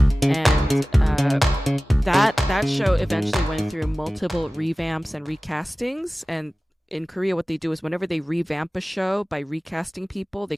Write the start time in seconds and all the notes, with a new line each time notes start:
0.10 closed hi-hat
0.22 C#3, closed hi-hat
0.34 closed hi-hat
0.46 C#2, kick, clap, closed hi-hat
0.58 closed hi-hat
0.70 C#3, closed hi-hat
0.82 closed hi-hat
0.94 C#2, kick, closed hi-hat
1.06 closed hi-hat
1.18 C#3, closed hi-hat
1.30 closed hi-hat
1.42 C#2, kick, clap, closed hi-hat
1.54 closed hi-hat
1.66 C#3, closed hi-hat
1.78 closed hi-hat
1.90 C#2, kick, closed hi-hat
2.02 closed hi-hat
2.14 C#3, clap, closed hi-hat
2.26 closed hi-hat
2.38 C#2, kick, clap, closed hi-hat
2.50 closed hi-hat
2.62 C#3, closed hi-hat
2.74 closed hi-hat
2.86 G#1, kick, closed hi-hat
2.98 closed hi-hat
3.10 G#2, closed hi-hat
3.22 closed hi-hat
3.34 G#1, kick, clap, closed hi-hat
3.46 closed hi-hat
3.58 G#2, closed hi-hat
3.70 closed hi-hat
3.82 G#1, kick, closed hi-hat
3.94 closed hi-hat
4.06 G#2, closed hi-hat
4.18 closed hi-hat
4.30 G#1, kick, clap, closed hi-hat
4.42 closed hi-hat
4.54 G#2, closed hi-hat
4.66 closed hi-hat
4.78 G#1, kick, closed hi-hat
4.91 closed hi-hat
5.02 G#2, closed hi-hat
5.15 closed hi-hat
5.26 G#1, kick, clap, closed hi-hat
5.39 closed hi-hat
5.50 G#2, closed hi-hat
5.63 closed hi-hat
5.74 G#1, kick, closed hi-hat
5.86 closed hi-hat
5.98 G#2, kick, clap, closed hi-hat
6.10 closed hi-hat
6.22 G#1, kick, clap, closed hi-hat
6.34 closed hi-hat
6.46 G#2, closed hi-hat
6.59 closed hi-hat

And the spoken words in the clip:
And uh, that that show eventually went through multiple revamps and recastings and in Korea, what they do is whenever they revamp a show by recasting people, they